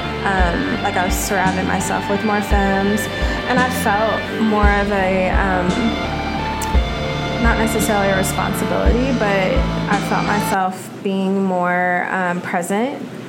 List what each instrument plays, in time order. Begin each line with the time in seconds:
Already playing: clean electric guitar D3 A3 C4, analog synth pad F3 C4 D4 A4
0.00 distorted electric guitar D2 A2, fingered electric bass D2, overdriven electric guitar C4 F4, vibraphone A4, lead electric guitar F5
0.08 distorted electric guitar D2 A2, overdriven electric guitar C4 F4
0.16 distorted electric guitar D2 A2, overdriven electric guitar C4 F4
0.24 distorted electric guitar D2 A2, overdriven electric guitar C4 F4
0.31 distorted electric guitar D2 A2, overdriven electric guitar C4 F4
0.38 fingered electric bass G1, distorted electric guitar G2 D3, clean electric guitar G2, analog synth pad F3 A#3 D4 G4, overdriven electric guitar D4 G4, lead electric guitar D5, kick
0.46 distorted electric guitar G2 D3, overdriven electric guitar D4 G4, lead electric guitar D5
0.52 distorted electric guitar G2 D3, overdriven electric guitar D4 G4, lead electric guitar D5
0.60 distorted electric guitar G2 D3, overdriven electric guitar D4 G4, lead electric guitar D5
0.67 distorted electric guitar G2, overdriven electric guitar D4 G4, lead electric guitar D5
0.71 fingered electric bass G1, distorted electric guitar D3, clean electric guitar G3, vibraphone D5, lead electric guitar F5
0.77 distorted electric guitar G2 D3, overdriven electric guitar D4 G4
0.81 overdriven electric guitar D4, lead electric guitar F5
0.85 distorted electric guitar G2 D3, overdriven electric guitar G4
0.90 distorted electric guitar G2, overdriven electric guitar D4 G4, lead electric guitar F5
0.95 distorted electric guitar D3, overdriven electric guitar D4, lead electric guitar F5
1.01 distorted electric guitar G2 D3, overdriven electric guitar G4, lead electric guitar F5
1.08 fingered electric bass G1, distorted electric guitar G2 D3, clean electric guitar A#3, overdriven electric guitar D4 G4, vibraphone E5, lead electric guitar G5, kick
1.15 distorted electric guitar G2 D3, overdriven electric guitar D4 G4, lead electric guitar G5
1.21 distorted electric guitar G2, overdriven electric guitar D4 G4, lead electric guitar G5
1.27 distorted electric guitar D3, overdriven electric guitar D4 G4, lead electric guitar G5
1.32 distorted electric guitar G2 D3
1.37 distorted electric guitar G2, overdriven electric guitar D4 G4, lead electric guitar G5
1.42 fingered electric bass F2, distorted electric guitar D3, clean electric guitar G3, overdriven electric guitar D4, snare
1.46 distorted electric guitar G2 D3, overdriven electric guitar G4, lead electric guitar G5
1.52 distorted electric guitar G2, overdriven electric guitar D4 G4, lead electric guitar G5
1.57 distorted electric guitar D3, overdriven electric guitar D4 G4, lead electric guitar G5
1.64 distorted electric guitar G2 D3, overdriven electric guitar G4, lead electric guitar G5
1.69 distorted electric guitar G2 D3, overdriven electric guitar D4
1.75 overdriven electric guitar D4 G4, lead electric guitar G5
1.79 fingered electric bass G1, distorted electric guitar G2 D3, overdriven electric guitar D4 G4, vibraphone D5, lead electric guitar A5
1.88 distorted electric guitar G2 D3, overdriven electric guitar D4 G4, lead electric guitar A5
1.96 distorted electric guitar G2 D3, overdriven electric guitar D4 G4, lead electric guitar A5
2.03 distorted electric guitar G2 D3, overdriven electric guitar D4, lead electric guitar A5
2.08 distorted electric guitar G2 D3, overdriven electric guitar G4, lead electric guitar A5
2.13 fingered electric bass G2, overdriven electric guitar D4 G4, lead electric guitar G5
2.19 distorted electric guitar G2 D3, overdriven electric guitar D4 G4
2.24 distorted electric guitar G2 D3, overdriven electric guitar D4, lead electric guitar G5
2.29 overdriven electric guitar G4, lead electric guitar G5
2.34 distorted electric guitar G2 D3, overdriven electric guitar D4
2.38 distorted electric guitar G2, overdriven electric guitar G4, lead electric guitar G5
2.43 distorted electric guitar D3, overdriven electric guitar D4 G4
2.51 fingered electric bass G1, distorted electric guitar G2 D3, clean electric guitar G2, analog synth pad C4, overdriven electric guitar D4 G4, vibraphone C5, lead electric guitar D5, kick
2.59 distorted electric guitar G2 D3, overdriven electric guitar D4 G4, lead electric guitar D5
2.66 distorted electric guitar G2 D3, overdriven electric guitar D4 G4, lead electric guitar D5
2.74 distorted electric guitar G2 D3, overdriven electric guitar D4 G4, lead electric guitar D5
2.81 distorted electric guitar G2 D3, overdriven electric guitar D4 G4, lead electric guitar D5
2.86 fingered electric bass G1, distorted electric guitar G2, clean electric guitar G3, vibraphone C5
2.90 distorted electric guitar D3, overdriven electric guitar D4 G4, lead electric guitar D5
2.97 distorted electric guitar G2 D3, overdriven electric guitar D4 G4, lead electric guitar D5
3.03 distorted electric guitar G2 D3, lead electric guitar D5
3.07 distorted electric guitar G2, overdriven electric guitar D4 G4
3.13 distorted electric guitar D3, overdriven electric guitar D4 G4, lead electric guitar D5
3.18 fingered electric bass G1, distorted electric guitar G2 D3, clean electric guitar A#3, lead electric guitar D5, kick
3.23 distorted electric guitar G2, overdriven electric guitar D4 G4
3.29 distorted electric guitar D3, overdriven electric guitar D4 G4, lead electric guitar D5
3.35 distorted electric guitar G2 D3, overdriven electric guitar D4 G4, lead electric guitar D5
3.41 distorted electric guitar G2 D3
3.46 distorted electric guitar G2, overdriven electric guitar D4 G4, lead electric guitar D5
3.53 distorted electric guitar D3, clean electric guitar G3, overdriven electric guitar D4 G4, lead electric guitar D5, vibraphone D5, snare
3.57 fingered electric bass F2, distorted electric guitar G2, lead electric guitar D5
3.62 distorted electric guitar G2 D3, overdriven electric guitar D4 G4
3.69 distorted electric guitar G2 D3, overdriven electric guitar D4 G4, lead electric guitar D5
3.76 distorted electric guitar D3, overdriven electric guitar D4 G4, lead electric guitar D5
3.81 distorted electric guitar G2, lead electric guitar D5
3.85 distorted electric guitar G2 D3, overdriven electric guitar D4 G4
3.92 fingered electric bass G1, distorted electric guitar G2 D3, overdriven electric guitar D4 G4, lead electric guitar D5
4.00 distorted electric guitar G2 D3, overdriven electric guitar D4 G4, lead electric guitar D5
4.07 distorted electric guitar G2 D3, overdriven electric guitar D4 G4, lead electric guitar D5
4.16 distorted electric guitar G2 D3, overdriven electric guitar D4 G4, lead electric guitar D5
4.24 distorted electric guitar G2 D3, fingered electric bass G2, overdriven electric guitar D4 G4, vibraphone A4
4.33 distorted electric guitar G2 D3, overdriven electric guitar D4 G4
4.40 distorted electric guitar G2 D3, overdriven electric guitar D4 G4
4.47 distorted electric guitar G2 D3, overdriven electric guitar D4 G4
4.55 distorted electric guitar G2 D3, overdriven electric guitar D4 G4
4.63 fingered electric bass D1, overdriven electric guitar D2 A2 D3 A3 E4, analog synth pad D3 F3 A3 D4, kick, crash
4.97 fingered electric bass D1, clean electric guitar D3, vibraphone D5, ride
5.33 fingered electric bass D1, overdriven electric guitar A2 D3 A3 E4, vibraphone E6, kick, ride
5.68 fingered electric bass D1, overdriven electric guitar A2 D3 A3 E4, lead electric guitar F5, snare, ride
5.72 overdriven electric guitar D2
5.77 lead electric guitar F5
5.84 lead electric guitar F5
5.92 lead electric guitar F5
5.99 lead electric guitar F5
6.03 fingered electric bass D1, vibraphone D5, lead electric guitar G5, ride
6.12 lead electric guitar G5
6.20 lead electric guitar G5
6.27 lead electric guitar G5
6.34 fingered electric bass D1, lead electric guitar G5
6.39 overdriven electric guitar D3 A3 E4, lead electric guitar A5, ride
6.46 lead electric guitar A5
6.54 lead electric guitar A5
6.61 lead electric guitar A5
6.68 lead electric guitar A5
6.73 fingered electric bass D1, overdriven electric guitar D2 A2 D3 A3 E4, vibraphone C5, lead electric guitar F5, kick, ride
6.82 lead electric guitar F5
6.91 lead electric guitar F5
6.98 lead electric guitar F5
7.06 fingered electric bass D1, clean electric guitar D3, vibraphone C5, lead electric guitar F5, ride
7.13 lead electric guitar F5
7.22 lead electric guitar F5
7.29 lead electric guitar F5
7.36 lead electric guitar F5
7.44 fingered electric bass D1, overdriven electric guitar A2 D3 A3 E4, lead electric guitar F5, kick, ride
7.52 lead electric guitar F5
7.61 lead electric guitar F5
7.69 lead electric guitar F5
7.76 fingered electric bass D1, overdriven electric guitar E4, vibraphone D5, lead electric guitar F5, snare, ride
7.81 overdriven electric guitar D2 A2 D3 A3, lead electric guitar F5
7.92 lead electric guitar F5
8.00 lead electric guitar F5
8.06 lead electric guitar F5
8.14 fingered electric bass D1, lead electric guitar F5, ride
8.23 lead electric guitar F5
8.30 lead electric guitar F5
8.38 lead electric guitar F5
8.50 fingered electric bass A#1, overdriven electric guitar A3 E4, vibraphone A4, ride
8.54 overdriven electric guitar D3
8.85 fingered electric bass A1, overdriven electric guitar A2 E3 A3 C4 E4 A4, analog synth pad C3 E3, kick, ride
9.20 fingered electric bass A1, clean electric guitar C4, vibraphone C5, ride
9.56 fingered electric bass A1, overdriven electric guitar A3 C4 E4 A4, vibraphone E5, kick, ride
9.91 fingered electric bass A1, overdriven electric guitar A2 E3 A3 C4 E4 A4, lead electric guitar G5, snare, ride
10.03 lead electric guitar G5
10.11 lead electric guitar G5
10.19 lead electric guitar G5
10.26 fingered electric bass A1, clean electric guitar A4, vibraphone D5, lead electric guitar A5, ride
10.35 lead electric guitar A5
10.42 lead electric guitar A5
10.49 lead electric guitar A5